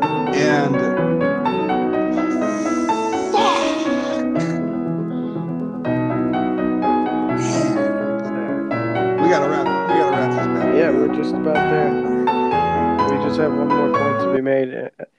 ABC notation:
X:1
M:3/4
L:1/16
Q:1/4=126
K:E
V:1 name="Grand piano"
[Aa]2 [Ff]2 [B,B]2 [Cc]2 [B,B]2 [Cc]2 | [Aa]2 [Ff]2 [Dd]2 [Ee]2 [Dd]2 [Ee]2 | [Aa]2 [Ff]2 [Cc]2 [Dd]2 [Cc]2 [Dd]2 | [Ee]8- [Ee]2 z2 |
[K:B] [Dd]2 [Ee]2 [Ff]2 [Dd]2 [Gg]2 [Ff]2 | [Ee]2 [Dd]2 [Cc]8 | [Ee]2 [Ff]2 [Gg]2 [Ee]2 [Aa]2 [Gg]2 | [Ff]2 [Ee]2 [Dd]8 |
[K:E] [Ff]6 [Aa]2 [Gg]4 | [Bb]6 [Bb]2 [cc']4 |]
V:2 name="Grand piano"
D, B, F, B, D, F, B, F, E, B, G, B, | F, D B, D F, B, D B, G, E B, E | A, E C E ^A, E C E B, B, B, B, | E, B, G, B, E, G, B, G, E, B, G, B, |
[K:B] B,,2 [F,B,D]2 [F,B,D]2 [F,B,]2 [F,B,D]2 [F,B,D]2 | B,,2 [G,CE]2 [G,E]2 [G,CE]2 [G,CE]2 [G,CE]2 | A,,2 [F,C]2 [F,CF]2 [F,CF]2 [F,CF]2 [F,CF]2 | B,,2 [F,B,F]2 [F,B,F]2 [F,B,F]2 [F,B,F]2 [F,B,F]2 |
[K:E] D,,2 [A,B,F]2 [A,B,F]2 [A,B,F]2 E,,2 [G,B,E]2 | G,,2 [G,B,E]2 [G,B,E]2 [G,B,E]2 A,,2 [F,C]2 |]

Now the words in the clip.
And oh, fuck, man, All right. we got to wrap. We got to wrap this bad boy. Yeah, up. we're just about there. We just have one more point to be made,